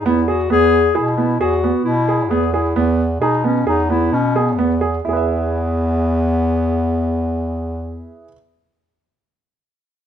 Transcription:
0.06 0.46 E2 medium
0.06 0.18 B3 medium
0.06 0.29 E4 medium
0.28 0.51 F#4 medium
0.28 0.40 G#4 medium
0.50 0.91 E2 medium
0.50 0.74 B3 medium
0.50 0.97 G#4 medium
0.95 1.36 B2 medium
0.95 1.16 E4 medium
0.95 1.07 G#4 medium
1.17 1.30 B3 medium
1.17 1.39 E4 medium
1.40 1.72 E2 medium
1.40 1.82 F#4 medium
1.40 1.53 G#4 medium
1.64 1.88 B3 medium
1.84 2.32 B2 medium
1.84 2.31 E4 medium
2.08 2.21 G#4 medium
2.29 2.71 E2 medium
2.29 2.43 B3 medium
2.29 2.52 G#4 medium
2.53 2.91 E4 medium
2.53 2.66 G#4 medium
2.76 3.16 E2 medium
2.76 3.00 B3 medium
3.20 3.61 B2 medium
3.20 3.43 D#4 medium
3.20 3.34 G#4 medium
3.44 3.56 B3 medium
3.44 3.66 C#4 medium
3.66 4.08 E2 medium
3.66 3.89 D#4 medium
3.66 3.79 G#4 medium
3.90 4.14 B3 medium
3.90 4.15 E4 medium
4.12 4.59 B2 medium
4.12 4.38 C#4 medium
4.36 4.82 B3 medium
4.36 4.48 G#4 medium
4.58 5.00 E2 medium
4.58 4.71 B3 medium
4.81 4.94 G#4 medium
5.05 8.13 E2 medium
5.05 8.13 B3 medium
5.05 8.23 E4 medium
5.09 8.27 G#4 medium
5.13 8.31 B4 medium
5.13 8.35 E5 medium

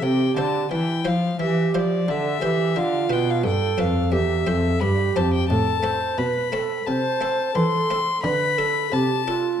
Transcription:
0.02 0.35 C3 soft
0.02 0.33 C3 soft
0.02 0.70 G4 medium
0.02 0.36 G5 medium
0.36 0.70 D3 soft
0.36 0.68 D3 soft
0.36 0.87 E4 soft
0.36 0.87 C5 soft
0.36 0.71 A5 medium
0.71 1.04 E3 soft
0.71 1.02 E3 soft
0.71 1.15 E4 medium
0.71 1.09 G5 medium
1.05 1.36 F3 soft
1.05 1.39 F3 soft
1.05 1.30 E4 soft
1.05 1.30 C5 soft
1.05 1.40 F5 medium
1.40 1.71 E3 soft
1.40 1.73 E3 medium
1.40 2.05 G4 medium
1.40 1.74 E5 medium
1.74 2.09 F3 soft
1.74 2.05 F3 soft
1.74 2.24 E4 soft
1.74 2.24 C5 soft
1.74 2.11 D5 medium
2.08 2.41 D3 medium
2.08 2.39 D3 soft
2.08 2.41 A4 soft
2.08 2.80 E5 medium
2.41 2.73 E3 soft
2.41 2.78 E3 medium
2.41 2.67 E4 soft
2.41 2.78 G4 soft
2.41 2.67 C5 soft
2.76 3.07 D3 soft
2.76 3.11 D3 medium
2.76 3.46 F4 medium
2.76 3.14 F5 medium
3.10 3.41 B2 soft
3.10 3.48 B2 medium
3.10 3.59 D4 soft
3.10 3.60 B4 soft
3.10 3.31 G5 medium
3.30 3.45 F5 medium
3.44 3.75 G2 soft
3.44 3.80 G2 soft
3.44 4.14 A4 medium
3.44 3.81 G5 medium
3.78 4.09 F2 soft
3.78 4.16 F2 soft
3.78 4.03 D4 soft
3.78 4.03 B4 soft
3.78 4.13 F5 medium
4.12 4.43 E2 soft
4.12 4.48 E2 medium
4.12 4.50 G4 medium
4.12 4.82 E5 medium
4.47 4.78 F2 soft
4.47 4.81 F2 medium
4.47 4.96 C4 soft
4.47 4.83 A4 medium
4.47 4.96 C5 soft
4.80 5.12 G2 soft
4.80 5.16 G2 medium
4.80 5.49 G4 medium
4.80 5.17 B5 medium
5.16 5.46 F2 soft
5.16 5.49 F2 medium
5.16 5.40 C4 soft
5.16 5.41 C5 soft
5.16 5.33 A5 medium
5.34 5.48 G5 medium
5.49 6.14 A2 soft
5.49 6.14 A2 medium
5.49 5.82 A4 medium
5.49 6.19 A5 medium
5.82 6.32 A3 soft
5.82 6.33 C4 soft
5.82 6.33 A4 soft
5.82 6.19 C5 medium
6.18 6.83 B2 soft
6.18 6.83 B2 medium
6.18 6.52 B4 medium
6.18 6.87 B5 medium
6.52 6.77 A3 soft
6.52 6.77 C4 soft
6.52 6.78 A4 soft
6.52 6.87 A4 medium
6.86 7.52 C3 medium
6.86 7.55 C5 medium
6.86 7.57 A5 medium
7.21 7.70 A3 soft
7.21 7.71 C4 soft
7.21 7.71 A4 soft
7.55 8.20 E3 soft
7.55 8.20 E3 medium
7.55 7.99 A4 medium
7.55 8.23 C6 medium
7.90 8.15 A3 soft
7.90 8.15 C4 soft
7.90 8.15 A4 soft
8.23 8.88 D3 medium
8.23 8.89 D3 soft
8.23 8.59 B4 medium
8.23 8.94 B5 medium
8.58 9.08 D4 soft
8.58 8.92 A4 medium
8.58 9.08 A4 soft
8.92 9.57 C3 medium
8.92 9.57 C3 soft
8.92 9.26 G4 medium
8.92 9.60 A5 medium
9.26 9.52 D4 soft
9.26 9.60 F4 medium
9.26 9.52 A4 soft

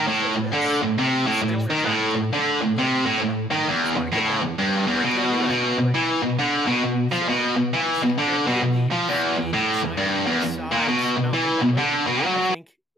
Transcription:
0.08 0.35 A2 medium
0.36 0.49 A2 medium
0.53 0.81 D3 loud
0.82 0.95 A2 medium
0.98 1.26 C3 loud
1.27 1.41 A2 loud
1.42 1.65 A2 medium
1.71 1.85 D#3 loud
1.86 2.14 A2 loud
2.15 2.29 A2 medium
2.33 2.61 D3 loud
2.61 2.74 A2 medium
2.78 3.06 C3 medium
3.06 3.22 A2 loud
3.23 3.46 A2 medium
3.51 3.67 D#3 loud
3.68 3.96 E2 medium
3.97 4.10 E2 medium
4.13 4.41 A2 loud
4.42 4.55 E2 medium
4.59 4.86 G2 loud
4.87 5.03 E2 loud
5.04 5.48 B2 loud
5.49 5.76 B2 loud
5.78 5.90 B2 medium
5.95 6.21 E3 loud
6.23 6.35 B2 medium
6.39 6.66 D3 loud
6.67 6.83 B2 loud
6.84 7.06 B2 medium
7.12 7.28 F3 medium
7.29 7.55 B2 loud
7.57 7.70 B2 medium
7.73 8.01 E3 loud
8.03 8.15 B2 medium
8.18 8.46 D3 loud
8.47 8.62 B2 loud
8.63 8.86 B2 medium
8.92 9.08 F3 loud
9.09 9.36 E2 loud
9.38 9.50 E2 medium
9.53 9.81 A2 loud
9.82 9.95 E2 medium
9.97 10.25 G2 loud
10.26 10.42 E2 loud
10.43 10.66 E2 medium
10.71 10.87 A#2 loud
10.88 11.16 B2 loud
11.17 11.30 B2 medium
11.33 11.61 E3 loud
11.62 11.75 B2 medium
11.78 12.06 D3 loud
12.07 12.25 B2 loud
12.25 12.55 F#3 loud

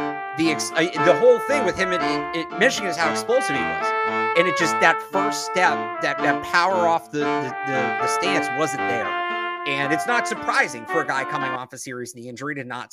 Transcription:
0.00 0.41 G4 medium
0.43 0.61 A2 medium
0.43 0.60 D4 soft
0.43 0.81 F4 medium
0.43 0.60 A4 soft
0.43 0.61 D5 medium
0.43 0.61 F5 medium
0.71 0.87 D4 soft
0.71 0.87 A4 medium
0.71 0.87 D5 medium
0.71 0.87 F5 medium
0.96 1.14 D3 loud
0.96 1.13 D4 medium
0.96 1.21 A4 loud
0.96 1.13 A4 medium
0.96 1.13 D5 medium
0.96 1.13 F5 medium
1.23 1.71 A4 medium
1.49 1.66 A2 medium
1.49 1.65 D4 medium
1.49 1.65 A4 medium
1.49 1.66 D5 medium
1.49 1.65 F5 medium
1.77 2.03 E4 medium
2.00 2.17 D3 loud
2.00 2.15 D4 medium
2.00 2.52 F4 medium
2.00 2.15 A4 medium
2.00 2.15 D5 medium
2.00 2.16 F5 medium
2.50 2.68 E3 medium
2.50 2.66 D4 medium
2.50 2.67 A4 medium
2.50 2.67 D5 medium
2.50 2.67 F5 medium
2.76 2.91 D4 medium
2.76 2.92 A4 medium
2.76 2.92 D5 medium
2.76 2.93 F5 medium
3.02 3.19 A2 loud
3.02 3.17 E4 medium
3.02 3.14 E4 medium
3.02 3.17 A4 medium
3.02 3.18 C#5 medium
3.02 3.18 E5 medium
3.29 3.83 G4 loud
3.53 3.71 E2 medium
3.53 3.69 E4 medium
3.53 3.70 A4 medium
3.53 3.70 C#5 medium
3.53 3.70 E5 medium
3.80 3.95 E4 medium
3.80 3.96 A4 medium
3.80 4.07 A4 loud
3.80 3.96 C#5 medium
3.80 3.96 E5 medium
4.06 4.23 A2 loud
4.06 4.22 E4 medium
4.06 4.23 A4 medium
4.06 4.23 C#5 medium
4.06 4.23 E5 medium
4.10 4.33 A4 loud
4.35 4.62 C#5 loud
4.59 4.76 A2 medium
4.59 4.76 E4 soft
4.59 4.76 A4 medium
4.59 5.00 A4 loud
4.59 4.76 C#5 medium
4.59 4.76 E5 medium
5.12 5.30 D3 loud
5.12 5.29 D4 medium
5.12 5.29 A4 medium
5.12 5.38 A4 medium
5.12 5.29 D5 medium
5.12 5.29 F5 medium
5.43 5.71 A4 medium
5.64 5.83 A2 medium
5.64 5.81 D4 medium
5.64 5.81 A4 medium
5.64 5.81 D5 medium
5.64 5.81 F5 medium
5.69 5.96 F4 medium
5.95 6.22 E4 medium
6.18 6.35 D3 loud
6.18 6.34 D4 medium
6.18 6.71 F4 medium
6.18 6.34 A4 medium
6.18 6.34 D5 medium
6.18 6.34 F5 medium
6.69 6.87 A2 medium
6.69 6.85 D4 medium
6.69 6.85 A4 medium
6.69 6.85 D5 medium
6.69 6.86 F5 medium
7.20 7.38 D3 loud
7.20 7.36 D4 medium
7.20 7.51 D4 medium
7.20 7.36 A4 medium
7.20 7.36 D5 medium
7.20 7.37 F5 medium
7.49 8.01 G4 loud
7.72 7.90 A2 loud
7.72 7.88 D4 medium
7.72 7.88 A4 medium
7.72 7.88 D5 medium
7.72 7.89 F5 medium
7.98 8.13 D4 medium
7.98 8.14 A4 medium
7.98 8.24 A4 loud
7.98 8.14 D5 medium
7.98 8.14 F5 medium
8.23 8.41 D3 loud
8.23 8.39 D4 medium
8.23 8.73 G4 loud
8.23 8.39 A4 medium
8.23 8.40 D5 medium
8.23 8.40 F5 medium
8.76 8.93 G2 medium
8.76 8.93 D4 medium
8.76 9.04 G4 loud
8.76 8.93 A4 medium
8.76 8.93 D5 medium
8.76 8.93 F5 medium
9.03 9.19 D4 medium
9.03 9.56 F4 loud
9.03 9.20 A4 medium
9.03 9.20 D5 medium
9.03 9.20 F5 medium
9.30 9.46 F4 medium
9.30 9.46 A4 medium
9.30 9.46 C5 medium
9.30 9.46 F5 medium
9.58 9.85 F4 medium
9.82 9.99 F4 medium
9.82 10.10 G4 medium
9.82 9.99 A4 soft
9.82 9.99 C5 soft
9.82 9.99 F5 medium
10.09 10.37 F4 medium
10.09 10.25 F4 medium
10.09 10.26 A4 medium
10.09 10.26 C5 medium
10.09 10.26 F5 medium
10.36 10.88 D4 medium
10.36 10.52 D4 medium
10.36 10.52 A4 medium
10.36 10.52 D5 medium
10.36 10.53 F#5 medium
10.88 11.04 D4 medium
10.88 11.00 F#4 medium
10.88 11.05 A4 medium
10.88 11.05 D5 medium
10.88 11.05 F#5 medium
11.14 11.30 D4 medium
11.14 11.56 F4 medium
11.14 11.30 A4 medium
11.14 11.30 D5 medium
11.14 11.31 F#5 medium
11.40 11.56 D4 medium
11.40 11.56 A#4 medium
11.40 11.56 D5 medium
11.40 11.56 G5 medium

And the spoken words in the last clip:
the uh, the whole thing with him at, at, Michigan is how explosive he was. And it just that first step, that that power off the, the the the stance wasn't there. And it's not surprising for a guy coming off a serious knee injury to not